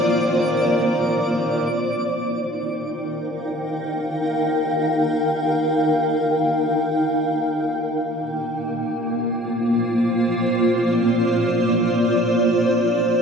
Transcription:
Already playing: harmonium D#3 A#3, ambient pad A#3 F4 C5 D5, synth texture D5 D6
1.61 ambient pad D#4
2.12 ambient pad A#4
2.40 ambient pad G5
2.60 ambient pad F5
7.85 ambient pad A#3
8.52 ambient pad F4
9.13 ambient pad C5
10.11 ambient pad D5

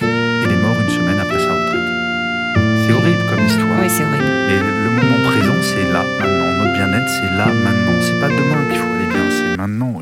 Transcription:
0.01 upright piano A#2, bagpipes A4
0.12 bagpipes A#4
0.45 upright piano F3, bagpipes D5
0.88 upright piano D4
1.30 upright piano G4, bagpipes E5
1.73 upright piano F4, bagpipes F5
2.55 upright piano A2, bagpipes D5
2.97 upright piano F3
3.37 upright piano A3, bagpipes C5
3.50 bagpipes A#4
3.59 bagpipes A4
3.78 upright piano F4
4.20 upright piano C4, bagpipes G4
4.61 bagpipes A4
4.98 bagpipes A#4 C5
5.02 upright piano C3
5.41 upright piano G3, bagpipes E5
5.45 bagpipes D5
5.82 upright piano C4
6.21 upright piano G4, bagpipes E5 G5
6.64 upright piano F4, bagpipes F5
7.45 upright piano A#2, bagpipes D5
7.88 upright piano F3
8.30 upright piano A#3, bagpipes C5
8.54 bagpipes A4
8.71 upright piano F4
9.11 upright piano D4, bagpipes C5
9.15 bagpipes G4

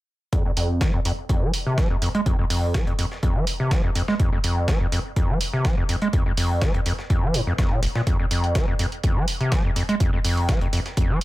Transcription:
0.33 acid bass F2, kick, closed hi-hat
0.45 acid bass F2
0.57 acid bass F2, closed hi-hat, open hi-hat
0.81 acid bass F3, kick, snare, closed hi-hat
0.94 acid bass F2
1.05 acid bass F2, closed hi-hat, open hi-hat
1.29 acid bass F2, kick, closed hi-hat
1.42 acid bass F3
1.54 closed hi-hat, open hi-hat
1.66 acid bass C3
1.78 acid bass F3, kick, snare, closed hi-hat
1.90 acid bass F2
2.02 acid bass F2, closed hi-hat, open hi-hat
2.15 acid bass G#3, closed hi-hat
2.26 acid bass F2, kick, closed hi-hat
2.39 acid bass F2
2.50 acid bass F2, open hi-hat
2.74 acid bass F3, kick, snare, closed hi-hat
2.87 acid bass F2, closed hi-hat
2.99 acid bass F2, closed hi-hat, open hi-hat
3.12 snare
3.23 acid bass F2, kick, closed hi-hat
3.36 acid bass F3
3.47 closed hi-hat, open hi-hat
3.60 acid bass C3
3.71 acid bass F3, kick, snare, closed hi-hat
3.84 acid bass F2
3.95 acid bass F2, closed hi-hat, open hi-hat
4.08 acid bass G#3, snare
4.20 acid bass F2, kick, closed hi-hat
4.33 acid bass F2
4.44 acid bass F2, closed hi-hat, open hi-hat
4.68 acid bass F3, kick, snare, closed hi-hat
4.81 acid bass F2
4.92 acid bass F2, closed hi-hat, open hi-hat
5.16 acid bass F2, kick, closed hi-hat
5.29 acid bass F3
5.41 closed hi-hat, open hi-hat
5.53 acid bass C3
5.65 acid bass F3, kick, snare, closed hi-hat
5.78 acid bass F2
5.89 acid bass F2, closed hi-hat, open hi-hat
6.02 acid bass G#3, closed hi-hat
6.13 acid bass F2, kick, closed hi-hat
6.26 acid bass F2
6.37 acid bass F2, open hi-hat
6.62 acid bass F3, kick, snare, closed hi-hat
6.74 acid bass F2, closed hi-hat
6.86 acid bass F2, closed hi-hat, open hi-hat
6.99 snare
7.10 acid bass F2, kick, closed hi-hat
7.23 acid bass F3
7.34 acid bass G#2, closed hi-hat, open hi-hat
7.47 acid bass F2
7.58 acid bass F2, kick, snare, closed hi-hat
7.71 acid bass A#2
7.83 acid bass F1, closed hi-hat, open hi-hat
7.95 acid bass A#2, snare
8.07 acid bass F2, kick, closed hi-hat
8.19 acid bass F2
8.31 acid bass F2, closed hi-hat, open hi-hat
8.44 closed hi-hat
8.55 acid bass F3, kick, snare, closed hi-hat
8.68 acid bass F2
8.79 acid bass F2, closed hi-hat, open hi-hat
8.92 closed hi-hat
9.03 acid bass F2, kick, closed hi-hat
9.16 acid bass F3
9.28 closed hi-hat, open hi-hat
9.41 acid bass C3, closed hi-hat
9.52 acid bass F3, kick, snare, closed hi-hat
9.65 acid bass F2
9.76 acid bass F2, closed hi-hat, open hi-hat
9.89 acid bass G#3, closed hi-hat
10.00 acid bass F2, kick, closed hi-hat
10.13 acid bass F2
10.24 acid bass F2, open hi-hat
10.37 closed hi-hat
10.49 acid bass F3, kick, snare, closed hi-hat
10.61 acid bass F2, closed hi-hat
10.73 acid bass F2, closed hi-hat, open hi-hat
10.86 snare, closed hi-hat
10.97 acid bass F2, kick, closed hi-hat
11.10 acid bass F3
11.21 closed hi-hat, open hi-hat

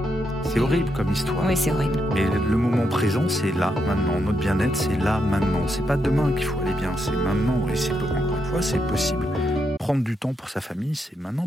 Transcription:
Already playing: 808-style bass F#1, tine electric piano C#3 A3 F#4
0.04 steel-string acoustic guitar A3 A4
0.25 steel-string acoustic guitar A3 A4
0.43 808-style bass F#1, tine electric piano C#3 A3 F#4, steel-string acoustic guitar A3 A4
0.66 steel-string acoustic guitar F#3 F#4
1.07 steel-string acoustic guitar A3 A4
1.16 808-style bass G#1, tine electric piano C#3 A3 F#4
1.28 steel-string acoustic guitar F#3 F#4
1.47 808-style bass F#1, tine electric piano C#3 A3 C#4
1.69 steel-string acoustic guitar A3 A4
1.88 tine electric piano C#3 A3 F#4
2.09 808-style bass D2, tine electric piano D3 A3 F#4, steel-string acoustic guitar A3 A4
2.31 808-style bass D2, steel-string acoustic guitar F#3 F#4
2.62 808-style bass A2
2.73 808-style bass F#2, steel-string acoustic guitar A3 A4
2.81 tine electric piano D3 A3 F#4
2.94 steel-string acoustic guitar F#3 F#4
3.35 steel-string acoustic guitar A3 A4
3.55 steel-string acoustic guitar A3 A4
3.75 808-style bass D2, tine electric piano D3 A3 F#4, steel-string acoustic guitar A3 A4
3.97 steel-string acoustic guitar F#3 F#4
4.38 steel-string acoustic guitar A3 A4
4.47 tine electric piano D3 A3 F#4
4.59 steel-string acoustic guitar F#3 F#4
4.78 808-style bass D2, tine electric piano D3 A3 F#4
5.00 steel-string acoustic guitar A3 A4
5.19 tine electric piano D3 A3 F#4
5.40 808-style bass F#1, tine electric piano C#3 A3 F#4, steel-string acoustic guitar A3 A4
5.62 808-style bass F#1, steel-string acoustic guitar F#3 F#4
6.04 808-style bass F#1, steel-string acoustic guitar A3 A4
6.12 tine electric piano C#3 A3 F#4
6.24 steel-string acoustic guitar F#3 F#4
6.66 steel-string acoustic guitar A3 A4
6.87 steel-string acoustic guitar A3 A4
7.06 808-style bass F#1, tine electric piano C#3 A3 F#4, steel-string acoustic guitar A3 A4
7.28 steel-string acoustic guitar F#3 F#4
7.69 steel-string acoustic guitar A3 A4
7.78 808-style bass G#1, tine electric piano C#3 A3 F#4
7.90 steel-string acoustic guitar F#3 F#4
8.09 808-style bass F#1, tine electric piano C#3 A3 F#4
8.32 steel-string acoustic guitar A3 A4
8.50 tine electric piano C#3 A3 F#4
8.71 808-style bass B1, tine electric piano D3 B3 F#4, steel-string acoustic guitar F#3 F#4
8.94 808-style bass B1, steel-string acoustic guitar D4 D5
9.25 808-style bass F#2
9.35 808-style bass D2, steel-string acoustic guitar F#3 F#4
9.43 tine electric piano D3 B3 D4
9.56 steel-string acoustic guitar D4 D5

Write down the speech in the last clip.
C'est horrible comme histoire. Oui, c'est horrible. Mais le moment présent, c'est là, maintenant. Notre bien-être, c'est là, maintenant. C'est pas demain qu'il faut aller bien, c'est maintenant. Et c'est encore une fois, c'est possible. Prendre du temps pour sa famille, c'est maintenant.